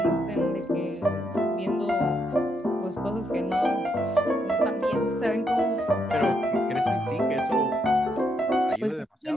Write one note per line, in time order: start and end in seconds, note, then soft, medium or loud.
0.00 0.36 E5 medium
0.05 0.33 C2 medium
0.05 0.33 E3 medium
0.36 0.58 E3 soft
0.36 0.58 A#3 soft
0.36 0.59 C4 soft
0.36 0.59 D4 medium
0.41 0.88 C5 medium
0.69 0.91 E3 soft
0.69 0.91 A#3 soft
0.69 0.91 C4 soft
0.69 0.91 D4 medium
1.02 1.30 G2 medium
1.02 1.34 D5 medium
1.34 1.56 G3 soft
1.34 1.56 A3 soft
1.34 1.56 B3 soft
1.34 1.56 F4 medium
1.34 1.85 E5 medium
1.66 1.88 G3 soft
1.66 1.88 A3 soft
1.66 1.88 B3 soft
1.66 1.89 F4 medium
1.89 2.30 F5 medium
2.00 2.28 D2 medium
2.00 2.28 D3 medium
2.32 2.54 C4 soft
2.32 2.54 D4 soft
2.32 2.54 F4 medium
2.32 2.83 D5 medium
2.64 2.86 A3 soft
2.64 2.86 B3 soft
2.64 2.86 F4 soft
2.64 2.86 G4 medium
2.96 3.24 C2 medium
3.30 3.51 A#3 soft
3.30 3.51 C4 soft
3.30 3.51 D4 soft
3.30 3.51 E4 medium
3.52 3.62 F#5 medium
3.61 3.83 A#3 soft
3.61 3.83 C4 soft
3.61 3.83 D4 soft
3.61 3.83 E4 medium
3.61 3.83 G5 medium
3.85 3.95 F5 medium
3.94 4.22 G1 medium
3.94 4.15 E5 medium
4.17 4.27 D5 medium
4.25 4.47 A#3 soft
4.25 4.48 C4 soft
4.25 4.47 D4 soft
4.25 4.48 E4 medium
4.30 4.48 C#5 medium
4.50 4.60 E5 medium
4.59 4.80 A#3 soft
4.59 4.80 C4 soft
4.59 4.80 D4 soft
4.59 4.81 E4 medium
4.59 4.80 D5 medium
4.82 4.93 C5 medium
4.92 5.20 C#2 medium
4.92 5.20 C#3 medium
4.92 5.23 A#4 medium
5.24 5.45 A#3 medium
5.24 5.45 C#4 soft
5.24 5.46 E4 medium
5.47 5.57 F#5 medium
5.56 5.78 A#3 soft
5.56 5.78 C#4 soft
5.56 5.78 E4 medium
5.56 5.77 E5 medium
5.78 5.89 D#5 medium
5.88 6.16 G2 medium
5.88 6.09 D5 medium
6.11 6.22 F5 medium
6.20 6.42 A3 soft
6.20 6.42 B3 soft
6.20 6.42 F4 soft
6.20 6.42 G4 medium
6.20 6.42 G5 medium
6.43 6.54 E5 medium
6.53 6.75 A3 soft
6.53 6.75 B3 soft
6.53 6.75 F4 soft
6.53 6.75 G4 medium
6.53 6.74 F5 medium
6.75 6.86 F#5 medium
6.85 7.13 A1 medium
6.85 7.06 G5 medium
7.07 7.18 B4 medium
7.18 7.40 A3 soft
7.18 7.40 C4 soft
7.18 7.40 G4 medium
7.18 7.38 E5 medium
7.38 7.50 G5 medium
7.51 7.72 A3 soft
7.51 7.72 C4 soft
7.51 7.73 G4 medium
7.51 7.71 A5 medium
7.72 7.83 E5 medium
7.84 8.11 D2 medium
7.84 8.04 F#5 medium
8.06 8.17 A4 medium
8.16 8.37 C4 soft
8.16 8.37 D4 soft
8.16 8.38 E4 soft
8.16 8.38 F#4 medium
8.16 8.37 C5 medium
8.39 8.49 E5 medium
8.48 8.70 C4 soft
8.48 8.70 D4 soft
8.48 8.70 E4 soft
8.48 8.70 F#4 medium
8.48 8.70 F#5 medium
8.72 8.76 E5 medium